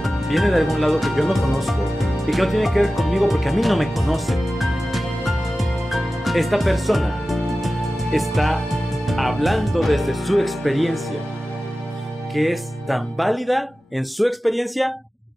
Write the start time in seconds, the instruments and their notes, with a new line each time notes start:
Already playing: string section F4 A#4 D5 G5, violin section A#4 A#5, upright piano A#5 G6
0.04 picked electric bass A#1, clean electric guitar F3 D4 G4, upright piano G3 C4 D4 A#5 F6, kick, open hi-hat
0.23 snare, open hi-hat
0.37 picked electric bass A#1, clean electric guitar F3 A#3 D4 G4, upright piano A#5 G6, kick, open hi-hat
0.55 open hi-hat
0.69 picked electric bass A#1, clean electric guitar F3 A#3 D4 G4, open hi-hat
0.89 open hi-hat
1.02 picked electric bass A1, clean electric guitar A#2 D3 F3 A#3 D4 G4, upright piano A#5 F6, snare, open hi-hat
1.21 open hi-hat
1.35 picked electric bass A1, clean electric guitar F3 A#3 D4 G4, upright piano G3 C4 D4, kick, open hi-hat
1.54 open hi-hat
1.68 picked electric bass A#1, clean electric guitar A#2 D3 F3 A#3 D4 G4, upright piano F5 D6, kick, open hi-hat
1.87 open hi-hat
2.00 picked electric bass A#1, clean electric guitar F3 A#3 D4 G4, upright piano G3 C4 D4, kick, open hi-hat
2.19 open hi-hat
2.33 picked electric bass A#1, clean electric guitar A#2 D3 F3 A#3 D4 G4, snare, open hi-hat
2.65 picked electric bass A#1, clean electric guitar A#3 D4 G4, upright piano F5 D6, kick, open hi-hat
2.84 snare, open hi-hat
2.98 picked electric bass A#1, clean electric guitar F3 A#3 D4 G4, upright piano D5 A#5, kick, open hi-hat
3.16 open hi-hat
3.30 picked electric bass A#1, clean electric guitar F3 A#3 D4 G4, kick, open hi-hat
3.49 open hi-hat
3.63 picked electric bass A1, clean electric guitar A#2 D3 F3 A#3 D4 G4, upright piano D5 A#5, snare, open hi-hat
3.82 open hi-hat
3.96 picked electric bass A1, clean electric guitar F3 A#3 D4 G4, kick, open hi-hat
4.14 open hi-hat
4.28 picked electric bass A#1, upright piano F3 A#3 C4, clean electric guitar A#3 C4 F4 A#4, string section C5 F5, violin section C5 C6, kick, open hi-hat
4.47 open hi-hat
4.61 picked electric bass A#1, clean electric guitar C4 F4 A#4, upright piano A#5 G6, kick, open hi-hat
4.80 open hi-hat
4.93 picked electric bass A#1, clean electric guitar A#3 C4 F4 A#4, snare, open hi-hat
5.26 picked electric bass A#1, clean electric guitar C4 F4 A#4, upright piano A5 F6, kick, open hi-hat
5.45 snare, open hi-hat
5.59 picked electric bass A#1, clean electric guitar A#3 C4 F4 A#4, kick, open hi-hat
5.78 open hi-hat
5.91 picked electric bass A#1, clean electric guitar F4 A#4, upright piano A#5 G6, open hi-hat
5.96 clean electric guitar C4
6.12 open hi-hat
6.25 picked electric bass A1, clean electric guitar A#3 C4 F4 A#4, violin section A#4 A#5, upright piano A#5 F6, snare, open hi-hat
6.46 open hi-hat
6.60 picked electric bass A1, clean electric guitar C4 F4 A#4, kick, open hi-hat
6.80 open hi-hat
6.93 picked electric bass A#1, clean electric guitar A#2 D3 F3 A#3 D4 A4, violin section A4 A5, string section A4 D5 A5, upright piano A5 F6, kick, open hi-hat, high tom
7.29 picked electric bass A#1, upright piano F3 D4 A4, clean electric guitar F3 A#3 D4 A4, open hi-hat, high tom
7.49 open hi-hat, high tom
7.63 picked electric bass A#1, clean electric guitar A#2 D3 F3 A#3 D4 A4, open hi-hat, mid tom
7.84 open hi-hat
7.99 picked electric bass A#1, clean electric guitar F3 A#3 D4 A4, open hi-hat, mid tom
8.19 open hi-hat, mid tom
8.34 picked electric bass A#1, clean electric guitar F3 A#3 D4 A4, kick, mid tom, open hi-hat
8.70 picked electric bass A#1, clean electric guitar F3 A#3 D4 A4, mid tom, open hi-hat
8.92 mid tom, open hi-hat
9.07 picked electric bass A1, clean electric guitar A#2 D3 F3 A#3 D4 A4, upright piano F3 D4, floor tom, open hi-hat
9.45 picked electric bass A1, clean electric guitar F3 A#3 D4 A4, floor tom, open hi-hat
9.67 floor tom, open hi-hat
9.81 picked electric bass A#1, upright piano A#1 D4 G4, clean electric guitar A#2 D3, violin section D4 A#4 G5, string section F4 G4 A#4 D5 G5, kick, clap
9.85 clean electric guitar F3 A#3 D4, upright piano A#4
9.90 clean electric guitar G4